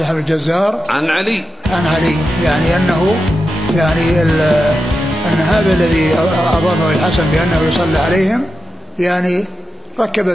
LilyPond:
<<
  \new Staff \with { instrumentName = "Tonewheel organ" } { \time 4/4 \key gis \minor \tempo 4 = 148 << { r1 | <dis'' gis''>8 dis''4 <b' b''>4 cis''4 <dis'' b''>8~ | <dis'' b''>1 | cis''8 dis''4 e''4 cis''4. |
dis''4. cis''2 <gis dis' ais'>8 | r1 | } \\ { r1 | b'8 ais'4 fis'4 gis'4.~ | gis'1~ | gis'4. b'4 fis'4 gis'8~ |
gis'4. gis'4. fis'8 r8 | r1 | } >> }
  \new Staff \with { instrumentName = "Distorted electric guitar" } { \clef bass \time 4/4 \key gis \minor r1 | <gis, dis gis>8 <dis ais dis'>4 <b, fis b>4 <cis gis cis'>4 <fis cis' fis'>8 | <gis, dis>8 <gis, dis gis>8 <gis, dis>8 <b, fis b>8 <gis, dis>8 <fis cis' fis'>8 <gis, dis gis>8 <b, fis b>8 | <cis gis cis'>8 <gis dis' gis'>4 <e b e'>4 <fis cis' fis'>4 <b fis' b'>8 |
<gis dis' gis'>4. <cis gis cis'>8 <b, fis b>8 <e b e'>8 <fis cis' fis'>8 <gis, dis gis>8 | r1 | }
  \new Staff \with { instrumentName = "Distorted electric guitar" } { \clef bass \time 4/4 \key gis \minor r1 | <gis, dis gis>8 <dis ais dis'>4 <b, fis b>4 <cis gis cis'>4 <fis cis' fis'>8 | <gis, dis>8 <gis, dis gis>8 <gis, dis>8 <b, fis b>8 <gis, dis>8 <fis cis' fis'>8 <gis, dis gis>8 <b, fis b>8 | <cis gis cis'>8 <gis dis' gis'>4 <e b e'>4 <fis cis' fis'>4 <b fis' b'>8 |
<gis dis' gis'>4. <cis gis cis'>8 <b, fis b>8 <e b e'>8 <fis cis' fis'>8 <gis, dis gis>8 | r1 | }
  \new Staff \with { instrumentName = "Distorted electric guitar" } { \clef bass \time 4/4 \key gis \minor r1 | <gis, dis gis>8 <dis ais dis'>4 <b, fis b>4 <cis gis cis'>4 <fis cis' fis'>8 | <gis, dis>8 <gis, dis gis>8 <gis, dis>8 <b, fis b>8 <gis, dis>8 <fis cis' fis'>8 <gis, dis gis>8 <b, fis b>8 | <cis gis cis'>8 <gis dis' gis'>4 <e b e'>4 <fis cis' fis'>4 <b fis' b'>8 |
<gis dis' gis'>4. <cis gis cis'>8 <b, fis b>8 <e b e'>8 <fis cis' fis'>8 <gis, dis gis>8 | r1 | }
  \new Staff \with { instrumentName = "Picked electric bass" } { \clef bass \time 4/4 \key gis \minor r1 | gis,,8 dis,4 b,,4 cis,4 fis,8 | gis,,8 gis,,8 gis,,8 b,,8 gis,,8 fis,8 gis,,8 b,,8 | cis,8 gis,4 e,4 fis,4 b,8 |
gis,4. cis,8 b,,8 e,8 fis,8 gis,,8 | r1 | }
  \new DrumStaff \with { instrumentName = "Drums" } \drummode { \time 4/4 hh4 hh4 hh4 hh4 | <hho bd>4 <hho sn>8 bd8 <hho bd>8 bd8 <hho sn>4 | <hho bd>4 <hho sn>8 bd8 <hho bd>8 bd8 <hho sn>4 | <cymc bd>4 <hho sn>8 bd8 <hho bd>8 bd8 <hho sn>4 |
<hho bd>4 <hho sn>8 bd8 <hho bd>8 bd8 <hho sn>8 <cymc bd>8 | r4 r4 r4 r4 | }
>>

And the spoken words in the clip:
يحيى بن الجزار. عن علي. عن علي. يعني أنه يعني أن هذا الذي أضافه الحسن بأنه يصلى عليهم يعني ركب